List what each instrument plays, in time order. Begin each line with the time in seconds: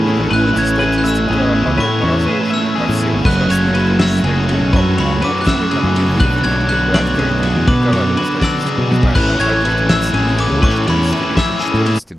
Already playing: clean electric guitar E2 A3 C#4 G#4, fingered electric bass A2, overdriven electric guitar A2 E3, glockenspiel E6
0.04 overdriven electric guitar A3 C#4 E4
0.18 fingered electric bass A1
0.29 fingered electric bass A1, overdriven electric guitar A2 E3 A3 C#4 E4, clean electric guitar B4
0.33 glockenspiel F#6
0.53 fingered electric bass A1, overdriven electric guitar A3 C#4 E4, clean electric guitar C#5
0.58 glockenspiel G#6
0.78 overdriven electric guitar E3 A3 C#4 E4, clean electric guitar G#4 B4
0.98 glockenspiel F#6
1.04 overdriven electric guitar A3 C#4 E4, clean electric guitar E5, glockenspiel E6
1.27 fingered electric bass A1, clean electric guitar E2 G#4, overdriven electric guitar E3 A3 C#4 E4
1.52 overdriven electric guitar A3 C#4 E4
1.66 fingered electric bass C#2
1.77 overdriven electric guitar A2 E3 A3 C#4 E4, fingered electric bass A2, clean electric guitar B4, glockenspiel C#6
2.01 fingered electric bass E2, overdriven electric guitar A3 C#4 E4, clean electric guitar C#5
2.25 overdriven electric guitar E3 A3 C#4 E4, clean electric guitar G#4 B4
2.50 overdriven electric guitar A3 C#4 E4, clean electric guitar E5, glockenspiel E6
2.75 clean electric guitar E2 G#4, overdriven electric guitar E3 A3 C#4 E4
2.89 fingered electric bass A2
3.00 overdriven electric guitar A3 C#4 E4
3.13 fingered electric bass G#1
3.24 fingered electric bass F#1, clean electric guitar F#2 B4, overdriven electric guitar F#3 A3 C#4 F#4, glockenspiel F#6, kick, crash
3.49 fingered electric bass F#1, overdriven electric guitar A3 C#4 F#4, clean electric guitar C#5, glockenspiel G#6, ride
3.74 overdriven electric guitar F#3 A3 C#4 F#4, clean electric guitar E4 B4, ride
3.99 overdriven electric guitar A3 C#4 F#4, clean electric guitar E5, glockenspiel E6, snare, ride
4.23 fingered electric bass F#1, clean electric guitar C#3 G#4, overdriven electric guitar F#3 A3 C#4 F#4, ride
4.48 overdriven electric guitar A3 C#4 F#4, clean electric guitar B3, ride
4.60 fingered electric bass B1, clean electric guitar C#4
4.72 fingered electric bass F#2, clean electric guitar F#2 B4, overdriven electric guitar F#3 A3 C#4 F#4, glockenspiel C#6, kick, ride
4.97 fingered electric bass C#2, overdriven electric guitar A3 C#4 F#4, clean electric guitar C#5, glockenspiel B5, ride
5.21 overdriven electric guitar F#3 A3 C#4 F#4, clean electric guitar E4 B4, glockenspiel D6, ride
5.41 glockenspiel F#6
5.46 overdriven electric guitar A3 C#4 F#4, clean electric guitar E5, glockenspiel E6, kick, snare, ride
5.70 clean electric guitar C#3 G#4, overdriven electric guitar F#3 A3 C#4 F#4, ride
5.83 fingered electric bass F#2
5.95 overdriven electric guitar A3 C#4 F#4, ride
6.08 fingered electric bass F#1
6.18 fingered electric bass B1, overdriven electric guitar B2 F#3 B3 D4 F#4, clean electric guitar D3 A3 B4, glockenspiel F#6, kick, ride
6.43 fingered electric bass B1, overdriven electric guitar B3 D4 F#4, clean electric guitar C#5, glockenspiel G#6, ride
6.67 clean electric guitar D3 B4, overdriven electric guitar F#3 B3 D4 F#4, glockenspiel F#6, ride
6.92 clean electric guitar A3 D5, overdriven electric guitar B3 D4 F#4, glockenspiel C#6, snare, ride
7.17 fingered electric bass B1, clean electric guitar F#2 G#4, overdriven electric guitar F#3 B3 D4 F#4, ride
7.42 overdriven electric guitar B3 D4 F#4, ride
7.55 fingered electric bass E2, clean electric guitar D4
7.66 overdriven electric guitar B2 F#3 B3 D4 F#4, fingered electric bass B2, clean electric guitar B4, glockenspiel D6, kick, ride
7.91 fingered electric bass F#2, overdriven electric guitar B3 D4 F#4, clean electric guitar C#5, ride
8.04 clean electric guitar D4
8.16 clean electric guitar D3 B4, overdriven electric guitar F#3 B3 D4 F#4, ride
8.40 clean electric guitar D3 D5, overdriven electric guitar B3 D4 F#4, kick, snare, ride
8.45 glockenspiel E6
8.64 clean electric guitar C#3 G#4, overdriven electric guitar F#3 B3 D4 F#4, ride
8.78 fingered electric bass B2
8.89 clean electric guitar B2, overdriven electric guitar B3 D4 F#4, high tom
9.03 fingered electric bass B1, kick
9.13 fingered electric bass A1, overdriven electric guitar A2 E3 A3 C#4 E4, clean electric guitar B4, glockenspiel F#6, kick, crash
9.37 fingered electric bass A1, overdriven electric guitar A3 C#4 E4, clean electric guitar C#5, glockenspiel G#6, ride
9.62 overdriven electric guitar E3 A3 C#4 E4, clean electric guitar B4, ride
9.88 overdriven electric guitar A3 C#4 E4, clean electric guitar E5, glockenspiel E6, snare, ride
10.12 fingered electric bass A1, overdriven electric guitar E3 A3 C#4 E4, clean electric guitar G#4, ride
10.37 overdriven electric guitar A3 C#4 E4, glockenspiel D6, ride
10.51 fingered electric bass C#2
10.61 overdriven electric guitar A2 E3 A3 C#4 E4, fingered electric bass A2, clean electric guitar B4, glockenspiel C#6, kick, ride
10.87 fingered electric bass E2, overdriven electric guitar A3 C#4 E4, clean electric guitar C#5, glockenspiel B5, ride
11.11 overdriven electric guitar E3 A3 C#4 E4, clean electric guitar B4, ride
11.35 overdriven electric guitar A3 C#4 E4, clean electric guitar E5, glockenspiel E6, kick, snare, ride
11.60 overdriven electric guitar E3 A3 C#4 E4, clean electric guitar G#4, ride
11.74 fingered electric bass A2
11.85 overdriven electric guitar A3 C#4 E4, ride